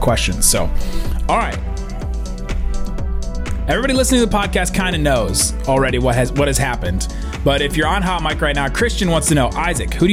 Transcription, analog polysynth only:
0.08 0.34 E4 loud
0.56 0.76 D4 medium
0.93 1.12 E4 loud
1.29 1.48 G4 loud
1.65 1.85 G4 loud
2.02 2.21 G4 loud
2.38 2.51 G4 medium
2.62 2.81 G4 loud
2.98 3.18 G4 loud
3.35 3.54 B4 medium
3.71 3.84 G4 medium
3.95 4.21 G4 loud
4.44 4.63 F#4 loud
4.80 4.99 G4 loud
5.16 5.35 A4 loud
5.53 5.72 B4 loud
5.88 6.08 F#4 loud
6.25 6.38 F#4 medium
6.49 6.68 F#4 loud
6.85 7.05 F#4 loud
7.22 7.41 A4 loud
7.58 7.71 F#4 medium
7.82 8.08 F#4 medium
8.31 8.50 E4 medium
8.67 8.86 F#4 loud
9.03 9.22 A4 loud
9.40 9.59 A4 loud
9.75 9.95 E4 loud

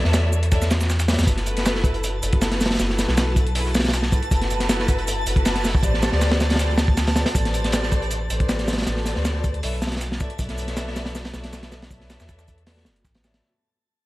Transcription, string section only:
0.00 0.50 A4 loud
0.00 0.50 B4 medium
0.00 0.50 C#5 loud
0.00 0.50 D5 loud
0.00 0.50 E5 loud
0.52 0.59 A4 loud
0.52 0.59 B4 medium
0.52 0.59 C#5 medium
0.52 0.59 D5 medium
0.52 0.59 E5 loud
1.08 1.25 A4 medium
1.08 1.25 B4 medium
1.08 1.25 C#5 medium
1.08 1.25 D5 medium
1.08 1.25 E5 medium
1.27 2.20 E4 loud
1.27 2.20 F#4 medium
1.27 2.20 A4 loud
1.27 2.20 B4 loud
2.22 2.77 E4 loud
2.22 2.77 F#4 medium
2.22 2.77 A4 medium
2.22 2.77 B4 loud
2.79 3.53 E4 loud
2.79 3.53 F#4 medium
2.79 3.53 A4 medium
2.79 3.53 B4 loud
3.56 3.63 E4 loud
3.56 3.63 F#4 medium
3.56 3.63 G#4 medium
3.56 3.63 A4 medium
3.56 3.63 B4 loud
4.12 4.29 E4 medium
4.12 4.29 F#4 medium
4.12 4.29 G#4 medium
4.12 4.29 A4 medium
4.12 4.29 B4 medium
4.31 5.24 E4 loud
4.31 5.24 F#4 loud
4.31 5.24 A4 loud
4.31 5.24 B4 loud
5.27 5.81 E4 loud
5.27 5.81 F#4 medium
5.27 5.81 A4 medium
5.27 5.81 B4 loud
5.84 6.57 G4 loud
5.84 6.57 A4 medium
5.84 6.57 B4 medium
5.84 6.57 C5 medium
5.84 6.57 D5 loud
6.60 6.67 G4 loud
6.60 6.67 A4 medium
6.60 6.67 B4 medium
6.60 6.67 C5 medium
6.60 6.67 D5 loud
7.16 7.33 G4 medium
7.16 7.33 A4 medium
7.16 7.33 B4 medium
7.16 7.33 C5 medium
7.16 7.33 D5 medium
7.35 8.28 G4 loud
7.35 8.28 A4 loud
7.35 8.28 B4 loud
7.35 8.28 C5 medium
7.35 8.28 D5 loud
8.30 8.85 G4 loud
8.30 8.85 A4 medium
8.30 8.85 B4 medium
8.30 8.85 C5 medium
8.30 8.85 D5 loud
8.87 9.61 G4 loud
8.87 9.61 A4 loud
8.87 9.61 B4 loud
8.87 9.61 C5 loud
8.87 9.61 D5 loud
9.63 9.70 A4 loud
9.63 9.70 B4 medium
9.63 9.70 C#5 loud
9.63 9.70 D5 medium
9.63 9.70 E5 loud
10.20 10.37 A4 medium
10.20 10.37 B4 medium
10.20 10.37 C#5 medium
10.20 10.37 D5 medium
10.20 10.37 E5 medium
10.39 11.32 A4 loud
10.39 11.32 B4 loud
10.39 11.32 C#5 loud
10.39 11.32 D5 loud
10.39 11.32 E5 loud
11.34 11.89 A4 loud
11.34 11.89 B4 medium
11.34 11.89 C#5 medium
11.34 11.89 D5 medium
11.34 11.89 E5 loud
11.91 12.65 A4 loud
11.91 12.65 B4 medium
11.91 12.65 C#5 medium
11.91 12.65 D5 medium
11.91 12.65 E5 loud
12.67 12.74 A4 loud
12.67 12.74 B4 medium
12.67 12.74 C#5 medium
12.67 12.74 D5 medium
12.67 12.74 E5 loud
13.24 13.41 A4 medium
13.24 13.41 B4 medium
13.24 13.41 C#5 medium
13.24 13.41 D5 medium
13.24 13.41 E5 medium

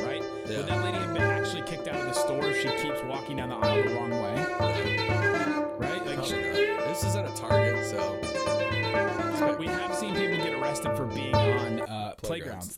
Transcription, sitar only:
0.00 0.41 G4 medium
0.00 0.19 D5 soft
0.20 0.43 D5 soft
0.45 0.68 D5 soft
0.69 0.92 F4 medium
0.94 1.17 E4 medium
1.19 1.64 G4 medium
1.42 1.65 D5 soft
1.68 1.90 D5 soft
1.93 2.43 F4 medium
2.16 2.39 D5 soft
2.41 2.66 G4 medium
2.67 3.63 A4 medium
3.14 3.36 D5 soft
3.63 4.38 G4 loud
3.86 4.09 D5 soft
4.11 4.34 D5 soft
4.36 4.61 F4 medium
4.61 4.73 A4 medium
4.73 4.85 G4 medium
4.85 4.97 B4 medium
4.97 5.09 A4 loud
5.09 5.21 F4 medium
5.22 5.33 G4 medium
5.34 5.39 D4 medium
5.34 5.36 E4 medium
5.40 5.45 E4 medium
5.46 5.57 D4 medium
5.82 6.32 F4 medium
6.06 6.28 D5 soft
6.30 6.53 G4 medium
6.54 7.46 A4 medium
6.78 7.01 D5 soft
7.26 7.49 D5 soft
7.51 8.25 G4 medium
7.75 7.97 D5 soft
7.99 8.21 D5 soft
8.23 8.34 D5 loud
8.34 8.46 C5 medium
8.46 8.58 D5 loud
8.59 8.71 C5 medium
8.71 8.82 B4 medium
8.83 8.95 A4 medium
8.95 9.07 G4 medium
9.07 9.18 F4 medium
9.19 9.31 E4 medium
9.31 9.34 D4 medium
9.31 9.37 E4 medium
9.37 9.42 D4 medium
9.67 10.06 F4 medium
9.90 10.13 D5 soft
10.08 10.14 A4 medium
10.14 10.31 G4 medium
10.32 10.38 B4 medium
10.39 11.33 A4 medium
10.63 10.85 D5 soft
11.10 11.32 D5 soft
11.34 11.86 G4 medium
11.57 11.79 D5 soft

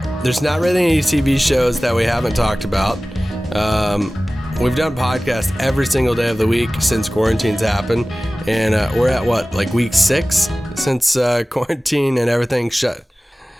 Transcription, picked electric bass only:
0.05 0.16 E2 loud
0.48 0.58 F#2 medium
0.77 muted picked electric bass stroke soft
0.90 1.01 F#2 loud
1.18 1.29 E2 loud
1.46 1.57 E3 loud
1.89 1.99 F#2 medium
2.03 2.14 D2 loud
2.18 2.31 D#2 medium
2.31 2.42 E2 loud
2.74 2.84 F#2 medium
3.03 muted picked electric bass stroke medium
3.16 3.27 F#2 medium
3.44 3.56 E2 medium
3.72 3.83 E3 loud
4.16 4.26 F#2 medium
4.28 4.40 D2 medium
4.44 4.57 D#2 medium
4.57 4.68 E2 loud
5.00 5.10 F#2 medium
5.29 muted picked electric bass stroke soft
5.42 5.53 F#2 medium
5.70 5.81 E2 loud
5.98 6.09 E3 loud
6.41 6.52 F#2 medium
6.55 6.66 D2 medium
6.70 6.83 D#2 loud
6.83 6.94 E2 loud
7.26 7.36 F#2 medium
7.55 muted picked electric bass stroke medium
7.68 7.79 F#2 medium
7.96 8.07 E2 loud
8.24 8.35 E3 loud
8.68 8.78 F#2 medium
8.80 8.92 D2 medium
8.96 9.09 D#2 loud
9.09 9.20 E2 loud
9.52 9.62 F#2 medium
9.81 muted picked electric bass stroke soft
9.94 10.05 F#2 medium
10.22 10.33 E2 loud
10.50 10.61 E3 loud

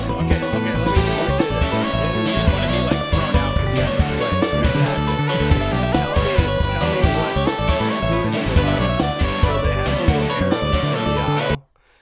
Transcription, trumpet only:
0.31 0.92 B4 medium
0.96 1.41 G4 loud
1.39 1.85 A4 loud
1.83 2.49 C#5 loud
2.47 2.70 B4 loud
2.69 2.91 C#5 loud
2.90 3.15 D5 loud
3.13 3.33 C#5 loud
3.34 3.80 D5 loud
4.20 4.43 C#5 loud
4.42 4.63 D5 loud
4.63 4.87 B4 medium
4.86 5.29 A4 loud
5.28 5.50 B4 loud
5.50 5.74 A4 loud
5.72 5.94 G4 loud
5.93 6.15 B4 loud
6.14 6.37 C#5 loud
6.36 7.01 B4 loud
7.02 7.48 G4 loud
7.46 7.91 A4 loud
7.90 8.29 C#5 medium
8.57 8.77 B4 loud
8.80 8.99 C#5 loud
9.03 9.26 D5 loud
9.24 9.47 C#5 loud
9.46 9.50 D5 loud
9.46 9.59 E5 medium
9.58 9.92 D5 medium
10.30 10.39 C#5 loud
10.51 10.96 D5 loud
10.95 11.41 A4 loud
11.40 11.55 B4 loud

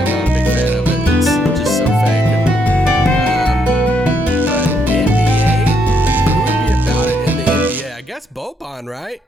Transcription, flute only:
0.07 0.26 D5 medium
0.27 0.64 D#5 medium
1.09 1.30 B4 medium
1.28 1.70 D5 medium
1.68 1.89 E5 medium
1.88 2.10 F#5 loud
2.08 2.50 E5 loud
2.48 4.08 F#5 loud
4.28 4.49 B4 medium
4.47 4.67 D5 loud
4.68 4.86 D5 loud
4.88 5.06 E5 loud
5.08 5.30 F#5 loud
5.29 5.70 G5 loud
5.68 7.27 A5 loud
7.48 7.66 E5 medium

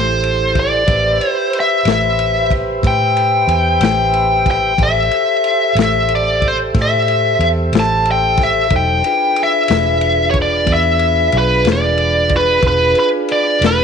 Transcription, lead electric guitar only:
0.00 0.60 C5 medium
0.59 1.29 D5 medium
1.29 1.58 C5 medium
1.60 1.87 E5 medium
1.92 2.50 E5 medium
2.87 3.84 G5 medium
3.85 4.50 G5 medium
4.51 4.82 G5 medium
4.83 5.75 E5 medium
5.82 6.10 E5 loud
6.15 6.46 D5 medium
6.48 6.56 C5 medium
6.82 7.48 E5 medium
7.79 8.07 A5 medium
8.11 8.42 G5 medium
8.43 8.71 E5 medium
8.76 9.41 G5 loud
9.43 10.30 E5 loud
10.30 10.36 C#5 medium
10.42 10.72 D5 medium
10.73 11.38 E5 medium
11.38 11.66 B4 medium
11.72 12.30 D5 medium
12.37 12.66 B4 medium
12.68 12.98 B4 medium
13.00 13.08 B4 medium
13.32 13.61 D5 medium
13.66 13.84 B4 medium

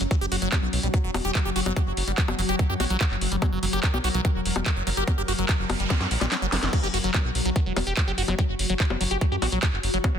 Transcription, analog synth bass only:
0.01 0.07 F#1 medium
0.21 0.27 F#1 medium
0.32 0.38 F#1 loud
0.42 0.48 F#1 medium
0.63 0.69 B1 medium
0.73 0.79 B1 loud
0.83 0.89 B1 medium
1.04 1.10 E1 loud
1.14 1.20 E1 loud
1.25 1.31 E1 medium
1.45 1.52 F#1 medium
1.56 1.62 F#1 loud
1.66 1.72 F#1 medium
1.87 1.93 F#1 medium
1.97 2.03 F#1 loud
2.07 2.14 F#1 medium
2.28 2.34 F#1 medium
2.39 2.45 F#1 loud
2.49 2.55 F#1 medium
2.70 2.76 F#2 loud
2.80 2.86 A#1 loud
2.90 2.96 A#1 medium
3.11 3.17 F#1 medium
3.21 3.27 F#1 loud
3.32 3.38 F#1 medium
3.52 3.58 F#1 medium
3.63 3.69 F#1 loud
3.73 3.79 F#1 loud
3.94 4.00 B1 medium
4.04 4.10 B1 loud
4.14 4.20 B1 loud
4.35 4.41 E1 medium
4.45 4.51 E1 loud
4.56 4.62 E1 medium
4.76 4.83 F#1 medium
4.87 4.93 F#1 loud
4.97 5.03 F#1 medium
5.18 5.24 F#1 medium
5.28 5.34 F#1 loud
5.39 5.45 F#1 medium
5.59 5.65 F#1 medium
5.70 5.76 F#1 loud
5.80 5.86 F#1 loud
6.01 6.07 F#2 medium
6.11 6.17 A#1 loud
6.21 6.27 A#1 medium
6.42 6.48 F#1 medium
6.52 6.58 F#1 loud
6.63 6.69 F#1 medium
6.83 6.89 F#1 medium
6.94 7.00 F#1 loud
7.04 7.10 F#1 medium
7.25 7.31 B1 medium
7.35 7.41 B1 loud
7.45 7.51 B1 medium
7.66 7.72 E1 medium
7.76 7.83 E1 loud
7.87 7.93 E1 medium
8.07 8.14 F#1 medium
8.18 8.24 F#1 loud
8.28 8.34 F#1 medium
8.49 8.55 F#1 medium
8.59 8.65 F#1 loud
8.70 8.76 F#1 medium
8.90 8.96 F#1 medium
9.01 9.07 F#1 loud
9.11 9.17 F#1 medium
9.32 9.38 F#2 medium
9.42 9.48 A#1 loud
9.52 9.58 A#1 medium
9.73 9.79 F#1 medium
9.83 9.89 F#1 loud
9.94 10.00 F#1 loud
10.14 10.19 F#1 medium

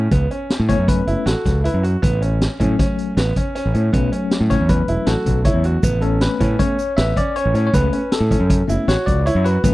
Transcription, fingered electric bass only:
0.12 0.26 C#2 medium
0.60 0.74 A2 medium
0.78 1.00 F#2 medium
1.07 1.15 F#1 medium
1.26 1.33 A1 loud
1.46 1.67 C#2 medium
1.74 1.96 F#2 medium
2.03 2.46 A1 medium
2.60 2.75 A2 loud
3.17 3.31 A1 medium
3.66 3.73 A1 medium
3.75 3.89 A2 medium
3.94 4.08 B1 medium
4.41 4.55 A2 medium
4.60 4.82 E2 medium
4.88 4.95 E1 medium
5.07 5.14 A1 loud
5.26 5.48 B1 medium
5.54 5.76 E2 medium
5.83 6.26 A1 medium
6.41 6.55 A2 medium
6.98 7.12 A1 medium
7.46 7.53 A1 medium
7.54 7.69 A2 medium
7.74 7.88 C#2 medium
8.20 8.35 A2 medium
8.40 8.62 F#2 medium
8.68 8.76 F#1 medium
8.88 8.95 A1 loud
9.07 9.28 C#2 medium
9.35 9.57 F#2 medium
9.64 9.74 A1 medium

